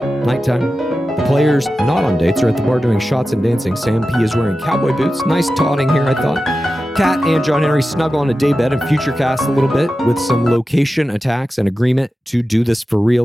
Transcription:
0.02 C#2 F4 C#5
0.21 D#4 B4
0.32 F3 G#3 B3 G#4 D#5
0.50 F4 C#5
0.61 F#2 C#4 A#4
0.79 D#4 B4
0.90 E3 F#3 C#4 E4 C#5
1.09 G#4 E5
1.19 B2 F#4 D#5
1.37 G#4 E5
1.48 F#3 A3 B3 A4 F#5
1.66 A4 F#5
1.79 E2 B4 G#5
1.97 A4 F#5
2.08 E3 G#3 B3 F#4 D#5
2.28 G#4 E5
2.35 F#2 C#3 F#3 A#3 F#4 D#5
2.55 G#4 E5
2.64 A2 F#3 B3 F#4 D#5
2.83 D#4 B4
2.94 G#2 B3 G#4
3.24 G#1 G#2
3.52 F#1 F#2
3.71 D#5 D#6
3.83 D#1 D#2 E5 E6
4.02 E5 E6
4.14 E2 F#5 F#6
4.31 E5 E6
4.43 E3 G#3 B3
4.62 D#5 D#6
4.72 C#2 C#5 C#6
4.90 B4 B5
5.01 F3 B3 C#4 D#5 D#6
5.20 C#5 C#6
5.29 F#2 A#4 A#5
5.48 B4 B5
5.59 F#3 C#4 E4 C#5 C#6
5.78 E5 E6
5.89 B2 D#5 D#6
6.07 E5 E6
6.17 A3 B3 F#4 F#5 F#6
6.36 F#5 F#6
6.46 E2 G#5 G#6
6.64 F#5 F#6
6.77 G#3 B3 E4
6.95 E5 E6
7.04 F#2 D#5 D#6
7.23 C#5 C#6
7.35 F#3 A#3 E4 D#5 D#6
7.54 C#5 C#6
7.63 B2 D#4 D#5 D#6
7.91 D#1 D#2
8.22 C#2
8.43 D#5 D#6
8.52 D#1 D#2 E5 E6
8.71 E5 E6
8.81 E2 F#5 F#6
8.97 E5 E6
9.09 E3 B3 G#4
9.27 D#5 D#6
9.39 C#2 C#5 C#6
9.58 B4 B5
9.70 F3 B3 G#4 D#5 D#6
9.89 C#5 C#6
9.99 F#2 A#4 A#5
10.17 B4 B5
10.29 E3 C#4 F#4 C#5 C#6
10.46 E5 E6

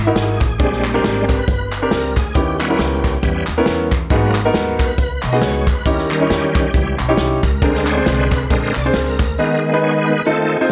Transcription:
Already playing: G#1 E4
0.07 D#4 E4 F#4 A#4
0.15 G#1 G#4, snare, closed hi-hat
0.41 A1, kick, clap, closed hi-hat
0.58 A#1 A#2 G3 G#3 C4 D4 G4 G#4, kick, closed hi-hat
0.72 snare
0.84 clap, closed hi-hat
0.94 C4 D4 G4 A#4
1.04 G#1, snare, closed hi-hat
1.29 B4, kick, snare, clap, closed hi-hat
1.48 G1, kick, closed hi-hat
1.72 B4, clap, closed hi-hat
1.82 C4 D4 G4 A#4
1.91 C#2 A#4, snare, closed hi-hat
2.16 D2 G#4, kick, clap, closed hi-hat
2.35 D#2 D#3 B3 C#4 E4 G4, kick, closed hi-hat
2.59 G3 B3 C#4 E4 F#4, clap, closed hi-hat
2.70 B3 C#4 E4 A#4
2.79 C#2 G4, snare, closed hi-hat
3.04 kick, snare, clap, closed hi-hat
3.23 E2 E3 G3 B3 C#4, kick, closed hi-hat
3.47 D#2, clap, closed hi-hat
3.58 B3 C#4 E4 A#4
3.66 E2, snare, closed hi-hat
3.92 kick, clap, closed hi-hat
4.10 G#1 G#2 F#3 A#3 B3 D#4 F#4 G#4, kick, closed hi-hat
4.35 clap, closed hi-hat
4.45 B3 D#4 F#4 A#4
4.54 D#2, snare, closed hi-hat
4.79 B4, kick, snare, clap, closed hi-hat
4.98 C#2, kick, closed hi-hat
5.23 B1 D#5, clap, closed hi-hat
5.33 B3 D#4 F#4 G#4
5.42 C#2 C#5, snare, closed hi-hat
5.67 D2 B4, kick, clap, closed hi-hat
5.86 D#2 D#3 C#4 D#4 E4 G4 A#4, kick, closed hi-hat
5.98 snare
6.11 D#3 G3 C#4 A#4, clap, closed hi-hat
6.21 C#4 D#4 E4 A#4
6.30 E2 G4, snare, closed hi-hat
6.55 kick, snare, clap, closed hi-hat
6.74 C#2 E3 G3 C#4, kick, closed hi-hat
6.99 B1, clap, closed hi-hat
7.08 C#4 D#4 E4 G4
7.17 C2, snare, closed hi-hat
7.43 C#2 A#4, kick, clap, closed hi-hat
7.62 D2 D3 G#3 C4 D4 G#4 A#4, kick, closed hi-hat
7.74 snare
7.87 C#5, clap, closed hi-hat
7.97 C4 D4 G#4 C5
8.05 C2 B4, snare, closed hi-hat
8.31 B4, kick, clap, closed hi-hat
8.50 A#1 D3 G#3 C4 A#4, kick, closed hi-hat
8.75 C2 D5, clap, closed hi-hat
8.85 C4 D4 G#4 C5
8.94 C#2 A#4, snare, closed hi-hat
9.19 D2, kick, clap, closed hi-hat
9.38 D#3 G#3 B3 D#4 G#4 B4
9.73 B3 D#4 G#4 B4
9.82 C#5
10.07 B4
10.25 D#3 A3 C4 D#4 F4 A4
10.54 G#4
10.61 C4 D#4 F4 C5

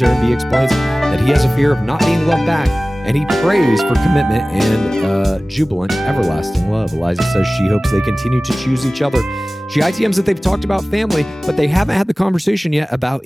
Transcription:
0.04 D2 D3 A4 F#5, kick, open hi-hat
0.53 G4 E5
0.70 C2 D3 A3 D4 A4 D5 G5, snare, open hi-hat
0.98 A5
1.02 D4 F#4 D5
1.29 F5
1.35 B1 A2 A4 F#5, kick, open hi-hat
1.99 A1 D3 A3 D4 F#4 D5 A5, snare, open hi-hat
2.31 D4 B4 G5
2.65 G1 G2, kick, open hi-hat
3.30 G3 A3 B3 D4 F4 G4 D5, snare, open hi-hat
3.34 G5
3.46 A#4
3.57 B3
3.62 D4 G4
3.79 F5
3.95 D2 D3 G5, kick, open hi-hat
4.60 G3 B3 D4 G4, snare, open hi-hat
4.92 D4 G4
5.24 G1 G2, kick, closed hi-hat
5.57 closed hi-hat
5.89 G1 G3 B3 D4 G4 G5, snare, closed hi-hat
6.23 closed hi-hat
6.55 A1 A2, kick, closed hi-hat
6.88 closed hi-hat
7.19 B1 B2 E5, snare, closed hi-hat
7.53 closed hi-hat
7.84 C2 C3 D5, kick, closed hi-hat
8.18 closed hi-hat
8.50 E3 G3 C4 E4, snare, closed hi-hat
8.82 C4 E4, closed hi-hat
9.14 G2 C5, kick, closed hi-hat
9.48 closed hi-hat
9.79 E3 G3 C4 E4, snare, closed hi-hat
10.13 closed hi-hat
10.45 D2 D3, kick, closed hi-hat
10.78 closed hi-hat
11.10 D3 A3 D4 F#4, snare, closed hi-hat
11.43 D4 F#4, closed hi-hat
11.75 A1 A2, kick, closed hi-hat

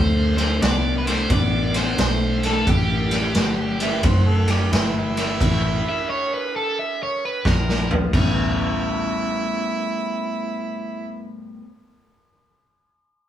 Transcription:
Already playing: D2 D3 A3 C5
0.36 D3 A3 C5, snare, ride
0.60 C2 D3 B3 D5, snare, ride
0.98 B4
1.05 D3 A3 C5, snare, ride
1.30 A1 D3 B3 D5, kick, snare, ride
1.74 D3 B3 C5, snare, ride
1.98 B1 D3 A3 C5, snare, ride
2.43 D3 A3 A4, snare, ride
2.67 A1 A2 E3 G4, kick, ride
3.11 A2 E3, snare, ride
3.35 G1 A2 F#3, snare, ride
3.80 A2 E3 E5, snare, ride
4.03 F#1 A2 F#3 C5, kick, snare, ride
4.27 A4
4.47 A2 F#3, snare, ride
4.51 G4
4.71 G1 A2 E3 E4, snare, ride
4.97 E4
5.15 A2 E3, snare, ride
5.39 A1 A2 E3, kick, crash, ride
5.89 E5
6.10 C#5
6.34 B4
6.56 A4
6.79 E5
7.03 C#5
7.25 B4
7.45 A#1 A#2 F3 A#4, kick, snare, high tom
7.69 snare
7.88 A#2 F3, floor tom
8.11 A1 A2 G3 B3 C#4, kick, crash
8.15 E4

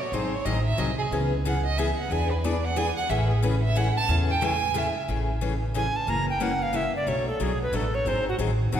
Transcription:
0.00 C#5
0.12 G#1 D#3 F#3 C4 D#4 G#4 C5
0.34 C#5
0.45 A1 D#3 F#3 C4 D#4 G#4 D#5
0.65 E5
0.77 C2 D#3 F#3 C4 D#4 G#4 D#5
0.98 G#4
1.11 C#2 C#3 E3 B3 C#4 G#4
1.45 C#3 E3 B3 C#4 G#4 F#5
1.66 D#5
1.78 C#3 E3 B3 C#4 G#4 E5
1.98 F#5
2.10 E2 E3 B3 D4 G#4 G#5
2.30 B4
2.44 E3 B3 D4 G#4 D5
2.64 F#5
2.76 E3 B3 D4 G#4 G#5
2.97 F#5
3.09 A1 C#3 E3 A3 C#4 G#4 E5
3.29 G#4
3.43 C#3 E3 A3 C#4 G#4 B4
3.64 E5
3.75 C#3 E3 A3 C#4 G#4 F#5
3.97 A5
4.08 E2 C#3 E3 A3 C#4 G#4
4.30 G5
4.41 C#3 E3 A3 C#4 G#4 G#5
4.74 C#3 E3 A3 C#4 G#4 E5
5.08 A1 C#3 E3 A3 C#4 G#4
5.41 C#3 E3 A3 C#4 G#4
5.74 C#3 E3 A3 C#4 G#4 G#5
5.96 A5
6.07 F#1 C#3 E3 A#3 C#4 F#4 A#5
6.30 G5
6.40 C#3 E3 A#3 C#4 F#4 F#5
6.62 F5
6.73 C#3 E3 A#3 C#4 F#4 E5
6.96 D5
7.07 B1 B2 F#3 A3 D4 F#4 C#5
7.27 A4
7.40 B1 B2 F#3 A3 D4 F#4 G#4
7.62 B4
7.72 A1 B2 F#3 A3 D4 F#4 A4
7.95 C#5
8.05 G#1 D#3 F#3 C4 D#4 G#4 C5
8.29 F#4
8.39 A1 D#3 F#3 C4 D#4 G#4
8.72 C2 D#3 F#3 C4 D#4 G#4 F#5

